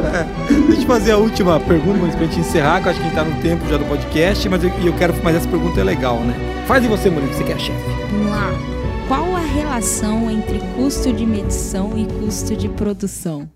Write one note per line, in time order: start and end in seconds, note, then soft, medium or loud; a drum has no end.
0.00 3.63 E1 medium
0.00 0.10 E2 medium
0.00 0.14 E2 medium
0.00 0.13 E3 medium
0.00 3.62 G3 medium
0.00 0.19 G3 medium
0.00 3.45 B3 medium
0.00 3.58 B3 medium
0.00 0.19 B3 medium
0.00 3.62 E4 medium
0.00 0.36 G4 medium
0.00 3.45 G4 medium
0.00 3.58 B4 medium
0.00 0.36 F#5 medium
0.00 0.36 G5 medium
0.00 taiko medium
0.20 0.26 E2 medium
0.20 0.30 E3 medium
0.20 0.27 F#3 medium
0.20 0.27 A3 medium
0.20 0.30 B3 medium
0.36 0.42 E2 medium
0.36 0.46 E3 medium
0.36 0.43 G3 medium
0.36 0.46 B3 medium
0.36 0.43 B3 medium
0.36 0.58 C#5 loud
0.36 1.00 E5 medium
0.36 0.58 C#6 loud
0.52 0.59 E2 medium
0.52 0.63 E2 medium
0.52 0.62 E3 medium
0.52 0.68 G3 medium
0.52 0.68 B3 medium
0.52 taiko medium
0.58 0.80 B4 medium
0.58 0.80 B5 medium
0.68 0.75 E2 medium
0.68 0.79 E2 medium
0.68 0.75 F#3 medium
0.68 0.78 G3 medium
0.68 0.75 A3 medium
0.68 taiko low-mid medium
0.80 1.01 A4 medium
0.80 1.02 A5 medium
0.84 0.92 E2 medium
0.84 0.95 E2 medium
0.84 0.94 G3 medium
0.84 0.92 G3 medium
0.84 0.92 B3 medium
1.00 1.11 E2 medium
1.00 1.08 E2 medium
1.00 1.10 E3 medium
1.00 1.17 G3 medium
1.00 1.17 B3 medium
1.00 1.67 G4 loud
1.00 1.66 G5 medium
1.00 1.65 G5 medium
1.00 taiko medium
1.16 1.24 E2 medium
1.16 1.27 E3 medium
1.16 1.25 F#3 medium
1.16 1.25 A3 medium
1.16 1.27 B3 medium
1.33 1.44 E2 medium
1.33 1.41 E2 medium
1.33 1.43 G3 medium
1.33 1.41 G3 medium
1.33 1.41 B3 medium
1.50 1.60 E2 medium
1.50 1.57 E2 medium
1.50 1.57 E3 medium
1.50 1.60 G3 medium
1.50 1.57 G3 medium
1.50 taiko low-mid soft
1.65 1.73 E2 medium
1.65 1.76 E2 loud
1.65 1.76 E3 medium
1.65 1.82 G3 medium
1.65 1.82 B3 medium
1.65 1.89 F#4 loud
1.65 1.88 F#5 medium
1.65 2.97 A5 medium
1.65 taiko medium
1.82 1.90 E2 medium
1.82 1.93 E3 medium
1.82 1.90 F#3 medium
1.82 1.89 A3 medium
1.82 1.93 B3 medium
1.82 taiko low-mid soft
1.89 2.10 E4 medium
1.89 2.10 E5 medium
1.99 2.06 E2 medium
1.99 2.09 E2 medium
1.99 2.09 G3 medium
1.99 2.06 G3 medium
1.99 2.06 B3 medium
2.10 2.32 F#4 loud
2.10 2.31 F#5 medium
2.15 2.22 E2 medium
2.15 2.25 E2 medium
2.15 2.26 E3 medium
2.15 2.31 G3 medium
2.15 2.31 B3 loud
2.15 taiko medium
2.32 2.38 E2 medium
2.32 2.42 E2 medium
2.32 2.39 F#3 medium
2.32 2.42 G3 medium
2.32 2.38 A3 medium
2.32 3.63 G4 loud
2.32 3.62 G5 loud
2.48 2.55 E2 medium
2.48 2.59 E2 medium
2.48 2.55 G3 medium
2.48 2.58 G3 medium
2.48 2.55 B3 medium
2.64 2.74 E2 medium
2.64 2.71 E2 medium
2.64 2.75 E3 loud
2.64 2.79 G3 medium
2.64 2.80 B3 medium
2.64 taiko medium
2.81 2.87 E2 medium
2.81 2.91 E3 medium
2.81 2.87 F#3 medium
2.81 2.87 A3 medium
2.81 2.91 B3 medium
2.96 3.04 E2 medium
2.96 3.07 E3 medium
2.96 3.03 G3 medium
2.96 3.03 B3 medium
2.96 3.07 B3 medium
2.96 3.62 G5 medium
2.96 taiko mid medium
3.12 3.20 E2 loud
3.12 3.24 E2 medium
3.12 3.23 E3 medium
3.12 3.28 G3 medium
3.12 3.28 B3 medium
3.12 taiko high medium
3.29 3.36 E2 medium
3.29 3.40 E2 medium
3.29 3.36 F#3 medium
3.29 3.39 G3 medium
3.29 3.36 A3 medium
3.29 taiko mid loud
3.45 3.53 E2 medium
3.45 3.57 E2 medium
3.45 3.55 G3 medium
3.45 3.52 G3 medium
3.45 3.52 B3 medium
3.45 taiko low medium
3.61 8.85 B1 medium
3.61 3.69 B1 medium
3.61 3.73 B2 medium
3.61 8.84 D3 medium
3.61 3.77 F#3 medium
3.61 3.71 B3 medium
3.61 3.77 B3 loud
3.61 8.80 B3 medium
3.61 8.84 D4 medium
3.61 4.59 D4 loud
3.61 8.80 B4 medium
3.61 4.60 D5 medium
3.61 3.95 F#5 medium
3.61 taiko medium
3.78 3.85 B1 medium
3.78 3.85 E3 medium
3.78 3.84 A3 medium
3.78 3.89 B3 medium
3.78 3.88 F#4 medium
3.93 4.01 B1 medium
3.93 4.05 B2 medium
3.93 4.01 F#3 medium
3.93 4.00 B3 medium
3.93 4.04 D4 medium
3.93 4.28 E5 medium
4.11 4.18 B1 medium
4.11 4.22 B2 medium
4.11 4.18 D3 medium
4.11 4.18 F#3 medium
4.11 4.21 D4 medium
4.11 taiko low-mid medium
4.27 4.34 B1 medium
4.27 4.37 B2 loud
4.27 4.43 F#3 medium
4.27 4.37 B3 medium
4.27 4.43 B3 medium
4.27 4.61 D5 medium
4.27 taiko medium
4.43 4.51 B1 medium
4.43 4.50 E3 medium
4.43 4.50 A3 medium
4.43 4.54 B3 medium
4.43 4.53 F#4 medium
4.43 taiko low-mid medium
4.60 4.67 B1 medium
4.60 4.71 B2 medium
4.60 4.67 F#3 medium
4.60 4.67 B3 medium
4.60 4.70 D4 medium
4.60 4.92 G4 loud
4.60 4.94 C#5 medium
4.60 4.92 G5 medium
4.76 4.83 B1 medium
4.76 4.87 B2 medium
4.76 4.92 F#3 medium
4.76 4.86 B3 loud
4.76 4.92 B3 medium
4.76 taiko medium
4.92 5.00 B1 medium
4.92 5.03 B2 medium
4.92 4.99 E3 medium
4.92 4.99 A3 medium
4.92 5.02 D4 medium
4.92 5.58 F#4 loud
4.92 5.26 D5 medium
4.92 5.58 F#5 medium
5.09 5.16 B1 medium
5.09 5.20 B2 medium
5.09 5.16 F#3 medium
5.09 5.15 B3 medium
5.24 5.32 B1 medium
5.24 5.36 B2 medium
5.24 5.41 F#3 medium
5.24 5.35 B3 loud
5.24 5.41 B3 medium
5.24 5.58 E5 medium
5.24 taiko medium
5.41 5.48 B1 medium
5.41 5.48 E3 medium
5.41 5.48 A3 medium
5.41 5.53 B3 medium
5.41 5.51 F#4 medium
5.57 5.65 B1 medium
5.57 5.64 F#3 medium
5.57 5.64 B3 medium
5.57 5.68 B3 medium
5.57 5.67 F#4 medium
5.57 5.80 B4 loud
5.57 6.24 F#5 medium
5.57 5.79 B5 loud
5.74 5.81 B1 medium
5.74 5.84 B2 loud
5.74 5.89 F#3 medium
5.74 5.84 B3 loud
5.74 5.90 B3 medium
5.74 taiko medium
5.79 6.02 A4 loud
5.79 6.01 A5 medium
5.90 5.97 B1 medium
5.90 6.01 B2 medium
5.90 5.97 E3 medium
5.90 5.97 A3 medium
5.90 6.00 D4 medium
5.90 taiko low-mid medium
6.01 6.23 G4 medium
6.01 6.23 G5 medium
6.06 6.14 B1 medium
6.06 6.17 B2 medium
6.06 6.13 F#3 medium
6.06 6.13 B3 medium
6.06 6.16 D4 medium
6.23 6.30 B1 medium
6.23 6.33 B2 medium
6.23 6.39 F#3 medium
6.23 6.33 B3 medium
6.23 6.38 B3 medium
6.23 7.19 F#4 loud
6.23 6.56 D5 medium
6.23 7.21 F#5 medium
6.23 taiko medium
6.39 6.47 B1 medium
6.39 6.46 E3 medium
6.39 6.46 A3 medium
6.39 6.49 B3 medium
6.39 6.49 F#4 medium
6.55 6.63 B1 medium
6.55 6.66 B2 medium
6.55 6.62 F#3 medium
6.55 6.62 B3 medium
6.55 6.65 D4 medium
6.55 6.89 C#5 medium
6.71 6.79 B1 medium
6.71 6.82 B2 medium
6.71 6.78 D3 medium
6.71 6.78 F#3 medium
6.71 taiko low-mid medium
6.88 6.95 B1 medium
6.88 6.98 B2 loud
6.88 7.03 F#3 medium
6.88 7.03 B3 medium
6.88 6.98 B3 loud
6.88 7.21 D5 medium
6.88 taiko medium
7.03 7.12 B1 medium
7.03 7.10 E3 medium
7.03 7.10 A3 medium
7.03 7.14 B3 medium
7.03 7.14 F#4 medium
7.03 taiko low-mid medium
7.19 7.28 B1 medium
7.19 7.31 B2 medium
7.19 7.26 F#3 medium
7.19 7.26 B3 medium
7.19 7.31 D4 medium
7.19 7.54 C#5 loud
7.19 7.54 E5 medium
7.19 7.54 C#6 medium
7.36 7.44 B1 medium
7.36 7.47 B2 loud
7.36 7.52 F#3 medium
7.36 7.52 B3 medium
7.36 7.47 B3 loud
7.36 taiko medium
7.53 7.61 B1 medium
7.53 7.64 B2 medium
7.53 7.60 E3 medium
7.53 7.60 A3 medium
7.53 7.63 D4 medium
7.53 8.19 B4 loud
7.53 8.85 D5 medium
7.53 8.19 B5 medium
7.69 7.77 B1 medium
7.69 7.80 B2 medium
7.69 7.76 F#3 medium
7.69 7.76 B3 medium
7.69 7.79 D4 medium
7.86 7.93 B1 medium
7.86 7.97 B2 medium
7.86 8.02 F#3 medium
7.86 7.96 B3 loud
7.86 8.01 B3 medium
7.86 taiko medium
8.02 8.09 B1 medium
8.02 8.09 E3 medium
8.02 8.09 A3 medium
8.02 8.13 B3 medium
8.02 8.12 F#4 medium
8.18 8.25 B1 medium
8.18 8.26 F#3 medium
8.18 8.29 B3 medium
8.18 8.26 B3 medium
8.18 8.28 F#4 medium
8.18 8.40 D5 loud
8.18 8.40 D6 medium
8.34 8.41 B1 medium
8.34 8.45 B2 medium
8.34 8.50 F#3 medium
8.34 8.44 B3 loud
8.34 8.50 B3 medium
8.34 taiko medium
8.41 8.62 C#5 medium
8.41 8.62 C#6 medium
8.51 8.58 B1 medium
8.51 8.62 B2 medium
8.51 8.58 E3 medium
8.51 8.58 A3 medium
8.51 8.61 D4 medium
8.51 taiko low-mid medium
8.62 8.84 B4 medium
8.62 8.84 B5 medium
8.67 8.74 B1 medium
8.67 8.78 B2 medium
8.67 8.75 F#3 medium
8.67 8.75 B3 medium
8.67 8.77 D4 medium
8.83 12.85 F#1 medium
8.83 8.90 F#1 medium
8.83 8.94 F#2 loud
8.83 8.93 F#3 medium
8.83 8.99 F#3 medium
8.83 12.85 F#3 medium
8.83 12.85 A3 medium
8.83 8.99 A3 medium
8.83 12.85 C#4 medium
8.83 12.85 F#4 medium
8.83 12.85 A4 medium
8.83 9.49 A4 loud
8.83 10.12 C#5 medium
8.83 9.48 A5 medium
8.83 taiko medium
9.00 9.07 F#1 medium
9.00 9.07 E3 medium
9.00 9.11 F#3 medium
9.00 9.07 G3 medium
9.00 9.10 C#4 medium
9.17 9.23 F#1 medium
9.17 9.27 F#2 medium
9.17 9.24 F#3 medium
9.17 9.27 A3 medium
9.17 9.24 A3 medium
9.32 9.39 F#1 medium
9.32 9.43 F#2 medium
9.32 9.40 C#3 soft
9.32 9.39 F#3 soft
9.32 9.43 A3 medium
9.32 taiko low-mid soft
9.49 9.56 F#1 medium
9.49 9.59 F#2 loud
9.49 9.65 F#3 medium
9.49 9.59 F#3 medium
9.49 9.65 A3 medium
9.49 9.71 B4 medium
9.49 9.71 B5 medium
9.49 taiko medium
9.65 9.72 F#1 soft
9.65 9.72 E3 medium
9.65 9.76 F#3 medium
9.65 9.72 G3 medium
9.65 9.76 C#4 medium
9.65 taiko low-mid soft
9.71 9.93 C#5 medium
9.71 9.93 C#6 medium
9.82 9.89 F#1 medium
9.82 9.92 F#2 medium
9.82 9.88 F#3 soft
9.82 9.92 A3 medium
9.82 9.89 A3 medium
9.93 10.15 A4 medium
9.93 10.15 A5 medium
9.98 10.04 F#1 medium
9.98 10.08 F#2 medium
9.98 10.13 F#3 medium
9.98 10.08 F#3 medium
9.98 10.13 A3 medium
9.98 taiko medium
10.14 10.21 F#1 medium
10.14 10.25 F#2 medium
10.14 10.21 E3 medium
10.14 10.21 G3 medium
10.14 10.25 A3 medium
10.14 10.80 F#4 medium
10.14 10.46 A4 medium
10.14 10.80 F#5 medium
10.30 10.37 F#1 soft
10.30 10.41 F#2 medium
10.30 10.37 F#3 medium
10.30 10.37 A3 soft
10.30 10.41 A3 medium
10.46 10.53 F#1 medium
10.46 10.57 F#2 medium
10.46 10.62 F#3 medium
10.46 10.57 F#3 medium
10.46 10.62 A3 medium
10.46 10.80 B4 medium
10.46 taiko medium
10.63 10.69 F#1 soft
10.63 10.70 E3 soft
10.63 10.73 F#3 medium
10.63 10.70 G3 soft
10.63 10.73 C#4 medium
10.78 10.85 F#1 soft
10.78 10.90 F#3 medium
10.78 10.87 F#3 soft
10.78 10.86 A3 soft
10.78 10.90 C#4 medium
10.78 11.01 E4 medium
10.78 11.45 C#5 medium
10.78 11.01 E5 medium
10.95 11.02 F#1 medium
10.95 11.06 F#2 loud
10.95 11.06 F#3 medium
10.95 11.12 F#3 medium
10.95 11.11 A3 medium
10.95 taiko medium
11.02 11.22 D4 medium
11.02 11.22 D5 medium
11.11 11.18 F#1 soft
11.11 11.22 F#2 medium
11.11 11.20 E3 medium
11.11 11.20 G3 soft
11.11 11.22 A3 medium
11.11 taiko low-mid medium
11.23 11.44 D4 medium
11.23 11.45 D5 medium
11.28 11.34 F#1 soft
11.28 11.38 F#2 medium
11.28 11.36 F#3 soft
11.28 11.39 A3 medium
11.28 11.36 A3 soft
11.44 11.51 F#1 medium
11.44 11.55 F#2 medium
11.44 11.55 F#3 medium
11.44 11.60 F#3 medium
11.44 11.60 A3 medium
11.44 12.85 C#4 medium
11.44 12.85 A4 medium
11.44 12.85 C#5 soft
11.44 taiko medium
11.61 11.67 F#1 soft
11.61 11.69 E3 soft
11.61 11.71 F#3 medium
11.61 11.69 G3 soft
11.61 11.71 C#4 medium
11.77 11.84 F#1 soft
11.77 11.87 F#2 medium
11.77 11.85 F#3 soft
11.77 11.84 A3 soft
11.77 11.88 A3 medium
11.93 12.00 F#1 soft
11.93 12.04 F#2 medium
11.93 12.00 C#3 soft
11.93 12.00 F#3 soft
11.93 12.04 A3 medium
11.93 taiko low-mid soft
12.09 12.16 F#1 medium
12.09 12.20 F#2 medium
12.09 12.25 F#3 medium
12.09 12.20 F#3 medium
12.09 12.25 A3 medium
12.09 taiko medium
12.26 12.33 F#1 soft
12.26 12.33 E3 soft
12.26 12.36 F#3 medium
12.26 12.33 G3 soft
12.26 12.36 C#4 medium
12.26 taiko low-mid soft
12.42 12.49 F#1 soft
12.42 12.52 F#2 medium
12.42 12.50 F#3 soft
12.42 12.52 A3 medium
12.42 12.50 A3 soft
12.58 12.65 F#1 medium
12.58 12.69 F#2 medium
12.58 12.69 F#3 medium
12.58 12.74 F#3 medium
12.58 12.74 A3 medium
12.58 taiko medium
12.75 12.81 F#1 soft
12.75 12.85 F#2 medium
12.75 12.82 E3 soft
12.75 12.82 G3 soft
12.75 12.85 A3 medium